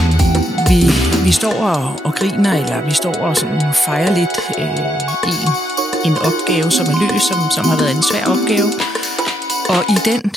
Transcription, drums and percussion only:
0.11 closed hi-hat, tambourine
0.19 kick, open hi-hat, tambourine
0.35 closed hi-hat, tambourine, high bongo
0.42 tambourine
0.58 open hi-hat, tambourine
0.66 kick, cross-stick, open hi-hat, tambourine
0.81 closed hi-hat, tambourine
0.89 snare, tambourine
1.04 closed hi-hat, tambourine
1.12 snare, open hi-hat, tambourine
1.28 closed hi-hat, tambourine
1.36 crash
1.51 cross-stick, closed hi-hat
1.74 closed hi-hat
1.98 closed hi-hat
2.21 cross-stick, closed hi-hat
2.44 closed hi-hat
2.52 cross-stick
2.67 closed hi-hat
2.91 closed hi-hat
3.14 closed hi-hat
3.37 cross-stick, closed hi-hat
3.60 closed hi-hat
3.84 closed hi-hat
4.07 cross-stick, closed hi-hat
4.30 closed hi-hat
4.38 cross-stick
4.53 closed hi-hat
4.77 closed hi-hat
5.00 closed hi-hat
5.08 tambourine
5.23 cross-stick, closed hi-hat, tambourine
5.31 tambourine
5.46 closed hi-hat, tambourine
5.54 tambourine
5.69 closed hi-hat, tambourine
5.77 tambourine
5.92 cross-stick, closed hi-hat, tambourine
6.00 tambourine
6.15 closed hi-hat, tambourine
6.24 cross-stick, tambourine
6.39 closed hi-hat, tambourine
6.47 tambourine
6.62 closed hi-hat, tambourine
6.70 tambourine
6.85 closed hi-hat, tambourine
6.93 tambourine
7.09 cross-stick, closed hi-hat, tambourine
7.17 tambourine
7.32 closed hi-hat, tambourine
7.40 tambourine
7.56 closed hi-hat, tambourine
7.64 tambourine
7.79 cross-stick, closed hi-hat, tambourine
7.87 tambourine
8.02 closed hi-hat, tambourine
8.10 cross-stick, tambourine
8.26 closed hi-hat, tambourine
8.34 tambourine
8.49 closed hi-hat, tambourine
8.57 tambourine
8.71 closed hi-hat, tambourine
8.80 kick, clap, tambourine
8.95 cross-stick, closed hi-hat, tambourine
9.03 open hi-hat, tambourine
9.18 closed hi-hat, tambourine, high bongo
9.26 kick, clap, tambourine
9.42 closed hi-hat, tambourine
9.50 open hi-hat, tambourine
9.65 cross-stick, closed hi-hat, tambourine
9.73 kick, clap, tambourine
9.88 closed hi-hat, tambourine
9.96 cross-stick, open hi-hat, tambourine
10.12 closed hi-hat, tambourine

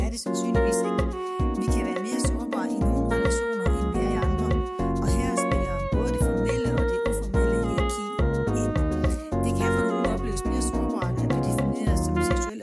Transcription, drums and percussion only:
0.14 shaker
0.26 shaker
0.43 shaker
0.55 kick, shaker
0.70 shaker
0.83 shaker
0.99 kick, cross-stick, shaker
1.11 shaker
1.26 shaker
1.39 kick, shaker
1.55 shaker
1.68 kick, shaker
1.84 shaker
1.96 cross-stick, shaker
2.12 shaker
2.24 kick, cross-stick, shaker
2.40 shaker
2.52 cross-stick, shaker
2.70 shaker
2.81 kick, shaker
2.96 shaker
3.09 shaker
3.25 kick, cross-stick, shaker
3.37 shaker
3.52 shaker
3.65 kick, cross-stick, shaker
3.81 shaker
3.94 shaker
4.10 shaker
4.22 kick, cross-stick, shaker
4.39 shaker
4.51 kick, cross-stick, shaker
4.66 shaker
4.79 shaker
4.96 shaker
5.07 kick, shaker
5.23 shaker
5.35 shaker
5.51 kick, cross-stick, shaker
5.64 shaker
5.79 shaker
5.92 kick, shaker
6.08 shaker
6.21 kick, shaker
6.37 shaker
6.49 cross-stick, shaker
6.65 shaker
6.77 kick, cross-stick, shaker
6.93 shaker
7.05 cross-stick, shaker
7.23 shaker
7.34 kick, shaker
7.49 shaker
7.62 shaker
7.78 kick, cross-stick, shaker
7.90 shaker
8.05 shaker
8.18 kick, cross-stick, shaker
8.34 shaker
8.47 shaker
8.63 shaker
8.76 kick, cross-stick, shaker
8.92 shaker
9.04 kick, cross-stick, shaker
9.19 shaker
9.32 shaker
9.49 shaker
9.60 shaker
9.76 shaker
9.88 shaker
10.04 cross-stick, shaker
10.17 shaker
10.32 shaker
10.45 shaker
10.60 shaker
10.74 shaker
10.90 shaker
11.02 cross-stick, shaker
11.18 shaker
11.30 cross-stick, shaker
11.45 shaker
11.58 cross-stick, shaker
11.75 shaker
11.87 kick, shaker
12.02 shaker
12.15 shaker
12.31 kick, cross-stick, shaker
12.43 shaker

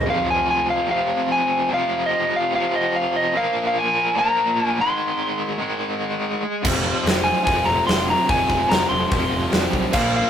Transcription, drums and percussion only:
6.65 kick, crash
7.06 snare, open hi-hat
7.47 kick, open hi-hat
7.88 snare, open hi-hat
8.29 kick, open hi-hat
8.50 kick
8.71 snare, open hi-hat
9.11 kick, open hi-hat
9.52 snare, open hi-hat
9.73 kick
9.93 kick, crash

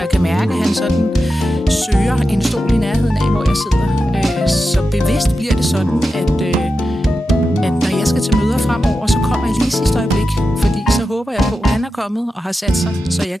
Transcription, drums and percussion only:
0.13 kick, ride
0.39 ride
0.64 snare, ride
0.90 snare, ride
1.15 kick, snare, ride
1.41 ride
1.67 kick, ride
1.92 kick, ride
2.18 ride
2.44 snare, ride
2.69 kick, ride
2.94 ride
3.20 ride
3.46 kick, ride
3.71 kick, ride
3.98 ride
4.23 snare, ride
4.49 ride
4.74 kick, ride
5.00 ride
5.25 kick, ride
5.50 kick, ride, high conga
5.64 low conga
5.77 ride
6.02 snare, ride
6.28 kick, ride
6.41 high conga, low conga
6.53 ride, low conga
6.66 low conga
6.79 ride
7.04 kick, ride
7.17 low conga
7.29 kick, ride, high conga
7.43 low conga
7.56 ride
7.81 snare, ride
8.06 ride
8.20 low conga
8.32 kick, snare, ride, low conga
8.46 low conga
8.58 ride
8.83 kick, snare, ride
8.97 low conga
9.09 kick, ride, high conga
9.22 low conga
9.34 ride
9.60 snare, ride
9.85 kick, snare, ride
9.99 high conga, low conga
10.11 snare, ride, low conga
10.24 low conga
10.37 ride
10.63 kick, snare, ride
10.75 low conga
10.88 kick, snare, high conga
11.38 kick, snare, high conga
11.65 kick, snare, high conga
12.68 kick, crash, high conga, low conga
12.82 low conga
12.94 closed hi-hat
13.20 snare, closed hi-hat

